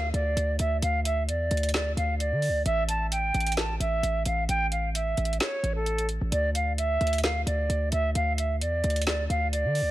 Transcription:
Already playing: D2
0.14 D2 D5, closed hi-hat
0.37 D2, closed hi-hat
0.59 D2 E5, closed hi-hat
0.82 D2 F5, closed hi-hat
1.05 E5, closed hi-hat
1.28 E2 D5, closed hi-hat
1.51 D2, closed hi-hat, open hi-hat
1.57 closed hi-hat
1.63 closed hi-hat
1.69 closed hi-hat
1.74 D5, snare, closed hi-hat
1.97 D2 F5, closed hi-hat
2.20 D5, closed hi-hat
2.32 D3
2.42 open hi-hat
2.49 D2
2.66 A1 E5, closed hi-hat
2.89 A5, closed hi-hat
3.12 G5, closed hi-hat
3.34 A1, closed hi-hat
3.40 closed hi-hat
3.47 closed hi-hat
3.52 closed hi-hat
3.57 A5, snare, closed hi-hat
3.80 A1 E5, closed hi-hat
4.03 A1, closed hi-hat
4.25 A1 F5, closed hi-hat
4.49 A1 G5, closed hi-hat
4.72 F5, closed hi-hat
4.95 E5, closed hi-hat
5.17 A1, closed hi-hat, open hi-hat
5.25 closed hi-hat
5.33 closed hi-hat
5.40 C#5, snare, closed hi-hat
5.63 A1, closed hi-hat
5.75 A4
5.86 closed hi-hat
5.98 closed hi-hat
6.09 closed hi-hat
6.21 A1
6.32 D2 D5, closed hi-hat
6.55 F5, closed hi-hat
6.78 E5, closed hi-hat
7.01 D2, closed hi-hat
7.07 closed hi-hat
7.13 closed hi-hat
7.18 closed hi-hat
7.24 F5, snare, closed hi-hat
7.47 D2 D5, closed hi-hat
7.70 D2, closed hi-hat
7.92 D2 E5, closed hi-hat
8.15 D2 F5, closed hi-hat
8.38 E5, closed hi-hat
8.61 E2 D5, closed hi-hat
8.84 D2, closed hi-hat, open hi-hat
8.90 closed hi-hat
8.96 closed hi-hat
9.02 closed hi-hat
9.07 D5, snare, closed hi-hat
9.30 D2 F5, closed hi-hat
9.53 D5, closed hi-hat
9.65 D3
9.75 open hi-hat
9.82 D2

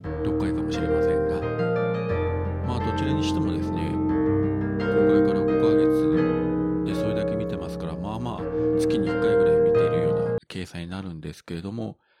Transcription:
Already playing: C4
0.04 D#1 D#2
0.24 A#2
0.40 G3
0.56 A#3
0.73 C4 A#4 C5 F5
0.90 G4
1.08 C4
1.25 A#3
1.41 A#2 A#4 C5 D#5
1.58 F3 F5
1.76 G#3 D5
1.94 A#3 D#5
2.09 F1 F2 D5
2.27 C3
2.45 G3
2.64 A3
2.80 D#4 G4 A4 C5
2.94 A3
3.11 G3
3.27 C3
3.45 G3
3.61 A3
3.76 D#4
3.93 A3
4.09 C2
4.26 G2
4.43 G3
4.61 A#3
4.79 D#4 A#4 C5 F5
4.97 G4
5.14 D#4
5.31 A#3
5.48 D#4 A#4 C5 D#5
5.66 G4
5.81 D#4
6.01 A#3
6.12 C#2 F3 B3 D#4
6.17 G#4 B4 D#5
6.89 F4 G#4 C#5
8.38 D#1 D#2
8.57 A#2
8.73 G3
8.89 A#3
9.05 C4 A#4 C5 F5
9.25 G4
9.42 C4
9.57 A#3
9.74 A#2 A#4 C5 D#5
9.93 F3
10.09 G#3
10.26 A#3

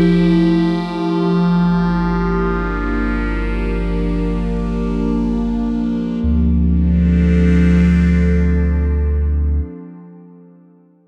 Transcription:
Already playing: F1 F3 A3 E4 G4
1.01 G1
1.21 A#3
1.61 D4
6.23 D2 F3
6.36 C4
6.50 D4
6.63 A4

